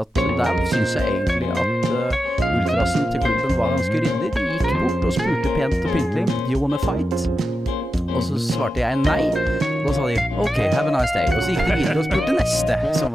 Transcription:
0.15 A#1 A#3 C#4 F4 G#4 C5 C#5, kick, closed hi-hat
0.29 F2, muted clean electric guitar stroke
0.44 C#4 F4 G#4 A#4 D#5, closed hi-hat
0.58 muted clean electric guitar stroke, kick
0.71 A#2 C5, muted clean electric guitar stroke, snare, closed hi-hat
0.86 muted clean electric guitar stroke
0.99 A#3 C#4 G#4 C5, kick, closed hi-hat
1.14 muted clean electric guitar stroke
1.27 F2 C#5, kick, closed hi-hat
1.41 A#3 C#4 G#4 C5
1.55 C5, muted clean electric guitar stroke, closed hi-hat
1.69 A#2, muted clean electric guitar stroke
1.82 A#3 C#4 G#4 C5, snare, closed hi-hat
2.10 C#5, muted clean electric guitar stroke, kick, closed hi-hat
2.25 C#4 G#4 C5
2.38 A#1 C#4 F4 G#4 D#5 F5, kick, closed hi-hat
2.53 F2, muted clean electric guitar stroke
2.65 C#4 F4 G#4 C5 F5, closed hi-hat
2.80 muted clean electric guitar stroke, kick
2.94 A#2, muted clean electric guitar stroke, snare, closed hi-hat
3.08 muted clean electric guitar stroke
3.21 A#3 C#4 G#4 C5, kick, closed hi-hat
3.25 C5
3.36 muted clean electric guitar stroke, snare
3.49 F2, kick, closed hi-hat
3.63 A#3 C#4 G#4 C5
3.78 muted clean electric guitar stroke, closed hi-hat
3.92 A#2, muted clean electric guitar stroke
4.05 A#3 C#4 G#4 C5, snare, closed hi-hat
4.33 C#5, muted clean electric guitar stroke, kick, closed hi-hat
4.47 C#4 G#4 C5
4.60 A#1 C#4 F4 G#4 C5, kick, closed hi-hat
4.64 C5
4.75 F2, muted clean electric guitar stroke
4.88 C#4 F4 G#4 C5, closed hi-hat
5.02 muted clean electric guitar stroke, kick
5.16 A#2 A#4, muted clean electric guitar stroke, snare, closed hi-hat
5.30 muted clean electric guitar stroke
5.44 A#3 C#4 G#4 C5, kick, closed hi-hat
5.59 muted clean electric guitar stroke
5.72 F2, kick, closed hi-hat
5.85 A#3 C#4 G#4 C5, snare
5.92 G#4
5.99 muted clean electric guitar stroke, closed hi-hat
6.14 A#2, muted clean electric guitar stroke
6.27 A#3 C#4 G#4 C5, snare, closed hi-hat
6.55 muted clean electric guitar stroke, kick, closed hi-hat
6.70 C#4 G#4 C5
6.83 A#1 C#4 F4 G#4 A#4, kick, closed hi-hat
6.97 F2, muted clean electric guitar stroke
7.11 C#4 F4 G#4 C5, closed hi-hat
7.25 muted clean electric guitar stroke, kick
7.38 A#2, muted clean electric guitar stroke, snare, closed hi-hat
7.53 muted clean electric guitar stroke
7.66 A#3 C#4 G#4 C5, kick, closed hi-hat
7.81 muted clean electric guitar stroke
7.93 F2, kick, closed hi-hat
8.08 A#3 C#4 G#4 C5
8.21 muted clean electric guitar stroke, closed hi-hat
8.36 A#2, muted clean electric guitar stroke
8.49 A#3 C#4 G#4 C5, snare, closed hi-hat
8.77 muted clean electric guitar stroke, kick, closed hi-hat
8.92 C#4 G#4 C5
9.04 D#2 D#3 F#3 C#4 F4 F#4 A#4 D#5, kick, closed hi-hat
9.19 A#1, muted clean electric guitar stroke
9.32 C#4 F4 F#4 A#4 C5, closed hi-hat
9.47 muted clean electric guitar stroke, kick
9.60 D#3 C#5, muted clean electric guitar stroke, snare, closed hi-hat
9.76 muted clean electric guitar stroke
9.88 D#3 F#3 C#4 F4, kick, closed hi-hat
10.03 muted clean electric guitar stroke
10.15 A#1 F5, kick, closed hi-hat
10.30 D#3 F#3 C#4 F4
10.44 D#5, muted clean electric guitar stroke, snare, closed hi-hat
10.58 D#3, muted clean electric guitar stroke
10.72 D#3 F#3 C#4 F4, snare, closed hi-hat
10.99 muted clean electric guitar stroke, kick, closed hi-hat
11.04 F5
11.14 F#3 C#4 F4
11.27 D#2 C#4 F4 F#4 C#5, kick, closed hi-hat
11.32 F#5
11.42 A#1, muted clean electric guitar stroke
11.55 C#4 D#4 F#4 A#4, closed hi-hat
11.59 F#5
11.70 muted clean electric guitar stroke, kick
11.83 D#3, muted clean electric guitar stroke, snare, closed hi-hat
11.97 muted clean electric guitar stroke
12.11 D#3 F#3 C#4 F4 D#5, kick, closed hi-hat
12.25 muted clean electric guitar stroke
12.39 A#1, kick, closed hi-hat
12.53 D#3 F#3 C#4 F4
12.67 muted clean electric guitar stroke, closed hi-hat
12.81 D#3, muted clean electric guitar stroke
12.94 D#3 F#3 C#4 F4, snare, closed hi-hat

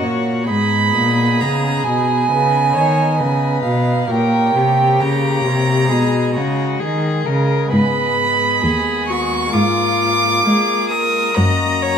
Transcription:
Already playing: A#3 F#4 C#5
0.01 A#2 C#5
0.43 B3 D#4 D#5
0.48 G#2 G#4 B5
0.93 A#2
1.40 C#3 A#5
1.84 B2 G#5
2.30 C#3 B4
2.75 D#3 C#5
3.20 C#3 B4
3.64 B2 F5
4.05 A#3 G4 C#5
4.10 A#2 A#4 G5
4.55 C3 G4
5.00 C#3 A#5
5.45 C3
5.86 B2 G#3 G#4 D#5
5.90 B2 G#4
6.35 C#3 F#4
6.80 D#3 G#4
7.26 C#3 A#4
7.66 G#3 B3 G#4
7.71 G#2 B4 D#5 B5
8.62 D#2 G#4
9.08 F#4 C#6
9.48 G#3 A#3 F4
9.52 G#2 F4 F5 D6
10.46 G#3 G#4
10.90 A#4 D#6
11.33 A#3 F#4 D#5 A#5
11.37 F#2
11.82 C#5

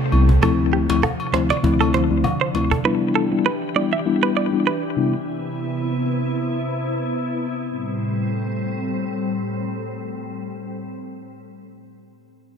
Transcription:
Already playing: C3 A3 G4, downlifter
0.12 C2 G3 B3 C4 E4, high agogo
0.29 cajon bass
0.42 D2 D3 F3 A3 C4 E4 A4, cajon bass, high agogo
0.59 cajon slap
0.73 G4, cajon slap
0.89 D2 F3 A3 C4 E4, cajon slap, high agogo
1.03 A4, cajon bass, low woodblock
1.20 high agogo
1.33 D2 F3 A3 C4 E4 C5, cajon slap
1.50 D5, cajon slap, high agogo
1.63 D2 F3 A3 C4 E4, cajon bass
1.81 A4, high agogo
1.94 C5, cajon slap
2.10 D2 F3 A3 C4 E4, cajon slap
2.24 cajon bass, high agogo, low woodblock
2.41 C5, cajon slap
2.54 D2 F3 A3 C4 E4, cajon slap, high agogo
2.71 A4, cajon bass
2.85 E3 G3 B3 D4 E4 G4 B4
3.15 A4
3.32 G3 B3 D4 E4
3.46 B4
3.75 G3 B3 D4 E4 D5
3.93 E5
4.06 G3 B3 D4 E4
4.23 B4
4.37 D5
4.53 G3 B3 D4 E4
4.67 B4
4.97 C3 G3 B3 D4 E4
7.70 A2 G3 C4

